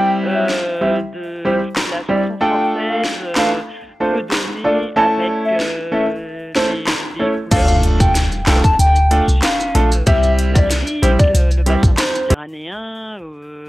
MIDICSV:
0, 0, Header, 1, 6, 480
1, 0, Start_track
1, 0, Key_signature, -1, "minor"
1, 0, Tempo, 638298
1, 1811, Time_signature, 4, 2, 24, 8
1, 9281, End_track
2, 0, Start_track
2, 0, Title_t, "Soft synth lead"
2, 0, Program_c, 0, 80
2, 0, Note_on_c, 0, 79, 91
2, 83, Note_off_c, 0, 79, 0
2, 259, Note_on_c, 0, 76, 77
2, 348, Note_off_c, 0, 76, 0
2, 611, Note_on_c, 0, 76, 74
2, 712, Note_off_c, 0, 76, 0
2, 1092, Note_on_c, 0, 72, 83
2, 1193, Note_off_c, 0, 72, 0
2, 1572, Note_on_c, 0, 74, 86
2, 1672, Note_off_c, 0, 74, 0
2, 1811, Note_on_c, 0, 79, 89
2, 2002, Note_off_c, 0, 79, 0
2, 2178, Note_on_c, 0, 77, 76
2, 2268, Note_off_c, 0, 77, 0
2, 2531, Note_on_c, 0, 77, 78
2, 2632, Note_off_c, 0, 77, 0
2, 3011, Note_on_c, 0, 72, 80
2, 3112, Note_off_c, 0, 72, 0
2, 3491, Note_on_c, 0, 74, 88
2, 3592, Note_off_c, 0, 74, 0
2, 3732, Note_on_c, 0, 81, 92
2, 3923, Note_off_c, 0, 81, 0
2, 4098, Note_on_c, 0, 76, 75
2, 4188, Note_off_c, 0, 76, 0
2, 4452, Note_on_c, 0, 76, 74
2, 4553, Note_off_c, 0, 76, 0
2, 4931, Note_on_c, 0, 72, 88
2, 5032, Note_off_c, 0, 72, 0
2, 5412, Note_on_c, 0, 73, 85
2, 5513, Note_off_c, 0, 73, 0
2, 5651, Note_on_c, 0, 77, 102
2, 5842, Note_off_c, 0, 77, 0
2, 6018, Note_on_c, 0, 79, 80
2, 6108, Note_off_c, 0, 79, 0
2, 6372, Note_on_c, 0, 79, 82
2, 6473, Note_off_c, 0, 79, 0
2, 6501, Note_on_c, 0, 81, 81
2, 6589, Note_off_c, 0, 81, 0
2, 6613, Note_on_c, 0, 79, 109
2, 6957, Note_off_c, 0, 79, 0
2, 7092, Note_on_c, 0, 77, 80
2, 7437, Note_off_c, 0, 77, 0
2, 7571, Note_on_c, 0, 76, 108
2, 7762, Note_off_c, 0, 76, 0
2, 7938, Note_on_c, 0, 74, 88
2, 8028, Note_off_c, 0, 74, 0
2, 8290, Note_on_c, 0, 72, 84
2, 8391, Note_off_c, 0, 72, 0
2, 8418, Note_on_c, 0, 74, 82
2, 8508, Note_off_c, 0, 74, 0
2, 9011, Note_on_c, 0, 72, 86
2, 9281, Note_off_c, 0, 72, 0
2, 9281, End_track
3, 0, Start_track
3, 0, Title_t, "Grand piano"
3, 0, Program_c, 1, 0
3, 0, Note_on_c, 1, 55, 89
3, 0, Note_on_c, 1, 60, 81
3, 0, Note_on_c, 1, 64, 83
3, 0, Note_on_c, 1, 67, 97
3, 334, Note_off_c, 1, 55, 0
3, 335, Note_off_c, 1, 60, 0
3, 336, Note_off_c, 1, 64, 0
3, 336, Note_off_c, 1, 67, 0
3, 609, Note_on_c, 1, 55, 73
3, 611, Note_on_c, 1, 60, 67
3, 612, Note_on_c, 1, 64, 67
3, 614, Note_on_c, 1, 67, 77
3, 712, Note_off_c, 1, 55, 0
3, 713, Note_off_c, 1, 60, 0
3, 714, Note_off_c, 1, 64, 0
3, 714, Note_off_c, 1, 67, 0
3, 1089, Note_on_c, 1, 55, 69
3, 1090, Note_on_c, 1, 60, 63
3, 1092, Note_on_c, 1, 64, 64
3, 1093, Note_on_c, 1, 67, 80
3, 1192, Note_off_c, 1, 55, 0
3, 1193, Note_off_c, 1, 60, 0
3, 1193, Note_off_c, 1, 64, 0
3, 1194, Note_off_c, 1, 67, 0
3, 1569, Note_on_c, 1, 55, 75
3, 1570, Note_on_c, 1, 60, 67
3, 1572, Note_on_c, 1, 64, 66
3, 1573, Note_on_c, 1, 67, 86
3, 1672, Note_off_c, 1, 55, 0
3, 1672, Note_off_c, 1, 60, 0
3, 1673, Note_off_c, 1, 64, 0
3, 1674, Note_off_c, 1, 67, 0
3, 1809, Note_on_c, 1, 57, 87
3, 1811, Note_on_c, 1, 62, 82
3, 1812, Note_on_c, 1, 65, 79
3, 1813, Note_on_c, 1, 69, 97
3, 2254, Note_off_c, 1, 57, 0
3, 2255, Note_off_c, 1, 62, 0
3, 2255, Note_off_c, 1, 65, 0
3, 2256, Note_off_c, 1, 69, 0
3, 2529, Note_on_c, 1, 57, 77
3, 2531, Note_on_c, 1, 62, 69
3, 2532, Note_on_c, 1, 65, 68
3, 2534, Note_on_c, 1, 69, 83
3, 2632, Note_off_c, 1, 57, 0
3, 2633, Note_off_c, 1, 62, 0
3, 2634, Note_off_c, 1, 65, 0
3, 2634, Note_off_c, 1, 69, 0
3, 3009, Note_on_c, 1, 57, 70
3, 3011, Note_on_c, 1, 62, 63
3, 3012, Note_on_c, 1, 65, 65
3, 3014, Note_on_c, 1, 69, 78
3, 3112, Note_off_c, 1, 57, 0
3, 3113, Note_off_c, 1, 62, 0
3, 3113, Note_off_c, 1, 65, 0
3, 3114, Note_off_c, 1, 69, 0
3, 3490, Note_on_c, 1, 57, 72
3, 3491, Note_on_c, 1, 62, 69
3, 3493, Note_on_c, 1, 65, 70
3, 3494, Note_on_c, 1, 69, 84
3, 3592, Note_off_c, 1, 57, 0
3, 3593, Note_off_c, 1, 62, 0
3, 3594, Note_off_c, 1, 65, 0
3, 3595, Note_off_c, 1, 69, 0
3, 3729, Note_on_c, 1, 57, 92
3, 3731, Note_on_c, 1, 61, 80
3, 3732, Note_on_c, 1, 64, 82
3, 3734, Note_on_c, 1, 69, 100
3, 4174, Note_off_c, 1, 57, 0
3, 4175, Note_off_c, 1, 61, 0
3, 4175, Note_off_c, 1, 64, 0
3, 4176, Note_off_c, 1, 69, 0
3, 4449, Note_on_c, 1, 57, 71
3, 4450, Note_on_c, 1, 61, 69
3, 4452, Note_on_c, 1, 64, 67
3, 4453, Note_on_c, 1, 69, 82
3, 4552, Note_off_c, 1, 57, 0
3, 4552, Note_off_c, 1, 61, 0
3, 4553, Note_off_c, 1, 64, 0
3, 4554, Note_off_c, 1, 69, 0
3, 4929, Note_on_c, 1, 57, 68
3, 4931, Note_on_c, 1, 61, 67
3, 4932, Note_on_c, 1, 64, 64
3, 4933, Note_on_c, 1, 69, 76
3, 5032, Note_off_c, 1, 57, 0
3, 5033, Note_off_c, 1, 61, 0
3, 5034, Note_off_c, 1, 64, 0
3, 5034, Note_off_c, 1, 69, 0
3, 5410, Note_on_c, 1, 57, 75
3, 5411, Note_on_c, 1, 61, 69
3, 5413, Note_on_c, 1, 64, 71
3, 5414, Note_on_c, 1, 69, 82
3, 5512, Note_off_c, 1, 57, 0
3, 5513, Note_off_c, 1, 61, 0
3, 5514, Note_off_c, 1, 64, 0
3, 5514, Note_off_c, 1, 69, 0
3, 5649, Note_on_c, 1, 57, 98
3, 5650, Note_on_c, 1, 62, 88
3, 5652, Note_on_c, 1, 65, 89
3, 5653, Note_on_c, 1, 69, 108
3, 6094, Note_off_c, 1, 57, 0
3, 6094, Note_off_c, 1, 62, 0
3, 6095, Note_off_c, 1, 65, 0
3, 6096, Note_off_c, 1, 69, 0
3, 6370, Note_on_c, 1, 57, 81
3, 6371, Note_on_c, 1, 62, 72
3, 6373, Note_on_c, 1, 65, 71
3, 6374, Note_on_c, 1, 69, 89
3, 6472, Note_off_c, 1, 57, 0
3, 6473, Note_off_c, 1, 62, 0
3, 6474, Note_off_c, 1, 65, 0
3, 6475, Note_off_c, 1, 69, 0
3, 6849, Note_on_c, 1, 57, 75
3, 6850, Note_on_c, 1, 62, 70
3, 6852, Note_on_c, 1, 65, 72
3, 6854, Note_on_c, 1, 69, 85
3, 6952, Note_off_c, 1, 57, 0
3, 6953, Note_off_c, 1, 62, 0
3, 6953, Note_off_c, 1, 65, 0
3, 6954, Note_off_c, 1, 69, 0
3, 7329, Note_on_c, 1, 57, 86
3, 7331, Note_on_c, 1, 62, 74
3, 7332, Note_on_c, 1, 65, 73
3, 7334, Note_on_c, 1, 69, 90
3, 7432, Note_off_c, 1, 57, 0
3, 7433, Note_off_c, 1, 62, 0
3, 7434, Note_off_c, 1, 65, 0
3, 7434, Note_off_c, 1, 69, 0
3, 7569, Note_on_c, 1, 55, 95
3, 7571, Note_on_c, 1, 60, 90
3, 7573, Note_on_c, 1, 64, 90
3, 7574, Note_on_c, 1, 67, 108
3, 8014, Note_off_c, 1, 55, 0
3, 8015, Note_off_c, 1, 60, 0
3, 8016, Note_off_c, 1, 64, 0
3, 8016, Note_off_c, 1, 67, 0
3, 8289, Note_on_c, 1, 55, 82
3, 8290, Note_on_c, 1, 60, 72
3, 8292, Note_on_c, 1, 64, 77
3, 8294, Note_on_c, 1, 67, 90
3, 8392, Note_off_c, 1, 55, 0
3, 8393, Note_off_c, 1, 60, 0
3, 8393, Note_off_c, 1, 64, 0
3, 8394, Note_off_c, 1, 67, 0
3, 8769, Note_on_c, 1, 55, 75
3, 8771, Note_on_c, 1, 60, 70
3, 8772, Note_on_c, 1, 64, 71
3, 8774, Note_on_c, 1, 67, 84
3, 8872, Note_off_c, 1, 55, 0
3, 8873, Note_off_c, 1, 60, 0
3, 8874, Note_off_c, 1, 64, 0
3, 8874, Note_off_c, 1, 67, 0
3, 9249, Note_on_c, 1, 55, 81
3, 9250, Note_on_c, 1, 60, 76
3, 9252, Note_on_c, 1, 64, 78
3, 9254, Note_on_c, 1, 67, 90
3, 9281, Note_off_c, 1, 55, 0
3, 9281, Note_off_c, 1, 60, 0
3, 9281, Note_off_c, 1, 64, 0
3, 9281, Note_off_c, 1, 67, 0
3, 9281, End_track
4, 0, Start_track
4, 0, Title_t, "808-style bass"
4, 0, Program_c, 2, 38
4, 5651, Note_on_c, 2, 38, 100
4, 6228, Note_off_c, 2, 38, 0
4, 6371, Note_on_c, 2, 36, 95
4, 6481, Note_off_c, 2, 36, 0
4, 6611, Note_on_c, 2, 38, 116
4, 6927, Note_off_c, 2, 38, 0
4, 6978, Note_on_c, 2, 36, 89
4, 7076, Note_off_c, 2, 36, 0
4, 7331, Note_on_c, 2, 34, 88
4, 7538, Note_off_c, 2, 34, 0
4, 7571, Note_on_c, 2, 36, 103
4, 8148, Note_off_c, 2, 36, 0
4, 8291, Note_on_c, 2, 34, 98
4, 8401, Note_off_c, 2, 34, 0
4, 8531, Note_on_c, 2, 36, 111
4, 8847, Note_off_c, 2, 36, 0
4, 8896, Note_on_c, 2, 34, 96
4, 8994, Note_off_c, 2, 34, 0
4, 9252, Note_on_c, 2, 36, 97
4, 9281, Note_off_c, 2, 36, 0
4, 9281, End_track
5, 0, Start_track
5, 0, Title_t, "Impact"
5, 0, Program_c, 3, 103
5, 5651, Note_on_c, 3, 60, 80
5, 7571, Note_off_c, 3, 60, 0
5, 9281, End_track
6, 0, Start_track
6, 0, Title_t, "Drums"
6, 370, Note_on_c, 9, 38, 55
6, 445, Note_off_c, 9, 38, 0
6, 1323, Note_on_c, 9, 39, 76
6, 1329, Note_on_c, 9, 37, 76
6, 1329, Note_on_c, 9, 38, 94
6, 1399, Note_off_c, 9, 39, 0
6, 1405, Note_off_c, 9, 37, 0
6, 1405, Note_off_c, 9, 38, 0
6, 2289, Note_on_c, 9, 38, 58
6, 2364, Note_off_c, 9, 38, 0
6, 2523, Note_on_c, 9, 39, 75
6, 2529, Note_on_c, 9, 38, 94
6, 2598, Note_off_c, 9, 39, 0
6, 2604, Note_off_c, 9, 38, 0
6, 3244, Note_on_c, 9, 39, 77
6, 3250, Note_on_c, 9, 37, 77
6, 3250, Note_on_c, 9, 38, 98
6, 3319, Note_off_c, 9, 39, 0
6, 3325, Note_off_c, 9, 37, 0
6, 3325, Note_off_c, 9, 38, 0
6, 4210, Note_on_c, 9, 38, 56
6, 4285, Note_off_c, 9, 38, 0
6, 4929, Note_on_c, 9, 38, 71
6, 5004, Note_off_c, 9, 38, 0
6, 5165, Note_on_c, 9, 39, 79
6, 5170, Note_on_c, 9, 37, 77
6, 5170, Note_on_c, 9, 38, 94
6, 5240, Note_off_c, 9, 39, 0
6, 5246, Note_off_c, 9, 37, 0
6, 5246, Note_off_c, 9, 38, 0
6, 5650, Note_on_c, 9, 82, 80
6, 5651, Note_on_c, 9, 36, 110
6, 5651, Note_on_c, 9, 42, 74
6, 5651, Note_on_c, 9, 49, 109
6, 5725, Note_off_c, 9, 82, 0
6, 5726, Note_off_c, 9, 42, 0
6, 5726, Note_off_c, 9, 49, 0
6, 5727, Note_off_c, 9, 36, 0
6, 5774, Note_on_c, 9, 82, 57
6, 5850, Note_off_c, 9, 82, 0
6, 5891, Note_on_c, 9, 42, 52
6, 5966, Note_off_c, 9, 42, 0
6, 6018, Note_on_c, 9, 36, 100
6, 6018, Note_on_c, 9, 82, 84
6, 6093, Note_off_c, 9, 36, 0
6, 6093, Note_off_c, 9, 82, 0
6, 6130, Note_on_c, 9, 38, 62
6, 6131, Note_on_c, 9, 42, 81
6, 6131, Note_on_c, 9, 82, 86
6, 6206, Note_off_c, 9, 38, 0
6, 6206, Note_off_c, 9, 42, 0
6, 6206, Note_off_c, 9, 82, 0
6, 6255, Note_on_c, 9, 82, 50
6, 6330, Note_off_c, 9, 82, 0
6, 6364, Note_on_c, 9, 39, 82
6, 6370, Note_on_c, 9, 38, 109
6, 6373, Note_on_c, 9, 42, 51
6, 6374, Note_on_c, 9, 82, 57
6, 6439, Note_off_c, 9, 39, 0
6, 6445, Note_off_c, 9, 38, 0
6, 6449, Note_off_c, 9, 42, 0
6, 6450, Note_off_c, 9, 82, 0
6, 6498, Note_on_c, 9, 36, 102
6, 6498, Note_on_c, 9, 82, 64
6, 6573, Note_off_c, 9, 36, 0
6, 6573, Note_off_c, 9, 82, 0
6, 6613, Note_on_c, 9, 42, 74
6, 6614, Note_on_c, 9, 82, 74
6, 6688, Note_off_c, 9, 42, 0
6, 6689, Note_off_c, 9, 82, 0
6, 6735, Note_on_c, 9, 82, 59
6, 6810, Note_off_c, 9, 82, 0
6, 6851, Note_on_c, 9, 42, 57
6, 6926, Note_off_c, 9, 42, 0
6, 6980, Note_on_c, 9, 82, 68
6, 7056, Note_off_c, 9, 82, 0
6, 7084, Note_on_c, 9, 39, 81
6, 7090, Note_on_c, 9, 37, 87
6, 7090, Note_on_c, 9, 38, 106
6, 7090, Note_on_c, 9, 42, 88
6, 7090, Note_on_c, 9, 82, 77
6, 7160, Note_off_c, 9, 39, 0
6, 7165, Note_off_c, 9, 37, 0
6, 7165, Note_off_c, 9, 38, 0
6, 7165, Note_off_c, 9, 42, 0
6, 7165, Note_off_c, 9, 82, 0
6, 7218, Note_on_c, 9, 82, 56
6, 7293, Note_off_c, 9, 82, 0
6, 7332, Note_on_c, 9, 42, 58
6, 7407, Note_off_c, 9, 42, 0
6, 7458, Note_on_c, 9, 82, 83
6, 7533, Note_off_c, 9, 82, 0
6, 7568, Note_on_c, 9, 82, 83
6, 7571, Note_on_c, 9, 36, 119
6, 7571, Note_on_c, 9, 42, 76
6, 7644, Note_off_c, 9, 82, 0
6, 7646, Note_off_c, 9, 36, 0
6, 7646, Note_off_c, 9, 42, 0
6, 7694, Note_on_c, 9, 82, 59
6, 7769, Note_off_c, 9, 82, 0
6, 7810, Note_on_c, 9, 42, 50
6, 7886, Note_off_c, 9, 42, 0
6, 7937, Note_on_c, 9, 36, 105
6, 7938, Note_on_c, 9, 82, 84
6, 8012, Note_off_c, 9, 36, 0
6, 8013, Note_off_c, 9, 82, 0
6, 8050, Note_on_c, 9, 38, 62
6, 8051, Note_on_c, 9, 42, 84
6, 8051, Note_on_c, 9, 82, 85
6, 8126, Note_off_c, 9, 38, 0
6, 8126, Note_off_c, 9, 42, 0
6, 8126, Note_off_c, 9, 82, 0
6, 8174, Note_on_c, 9, 82, 53
6, 8250, Note_off_c, 9, 82, 0
6, 8293, Note_on_c, 9, 82, 56
6, 8294, Note_on_c, 9, 42, 50
6, 8368, Note_off_c, 9, 82, 0
6, 8369, Note_off_c, 9, 42, 0
6, 8417, Note_on_c, 9, 82, 66
6, 8418, Note_on_c, 9, 36, 102
6, 8492, Note_off_c, 9, 82, 0
6, 8493, Note_off_c, 9, 36, 0
6, 8533, Note_on_c, 9, 42, 71
6, 8534, Note_on_c, 9, 82, 73
6, 8608, Note_off_c, 9, 42, 0
6, 8609, Note_off_c, 9, 82, 0
6, 8655, Note_on_c, 9, 82, 56
6, 8730, Note_off_c, 9, 82, 0
6, 8771, Note_on_c, 9, 42, 57
6, 8846, Note_off_c, 9, 42, 0
6, 8896, Note_on_c, 9, 36, 95
6, 8900, Note_on_c, 9, 82, 68
6, 8971, Note_off_c, 9, 36, 0
6, 8976, Note_off_c, 9, 82, 0
6, 9005, Note_on_c, 9, 39, 83
6, 9009, Note_on_c, 9, 82, 78
6, 9010, Note_on_c, 9, 42, 88
6, 9011, Note_on_c, 9, 37, 87
6, 9011, Note_on_c, 9, 38, 107
6, 9080, Note_off_c, 9, 39, 0
6, 9084, Note_off_c, 9, 82, 0
6, 9085, Note_off_c, 9, 42, 0
6, 9086, Note_off_c, 9, 37, 0
6, 9086, Note_off_c, 9, 38, 0
6, 9137, Note_on_c, 9, 82, 55
6, 9212, Note_off_c, 9, 82, 0
6, 9252, Note_on_c, 9, 42, 60
6, 9281, Note_off_c, 9, 42, 0
6, 9281, End_track
0, 0, End_of_file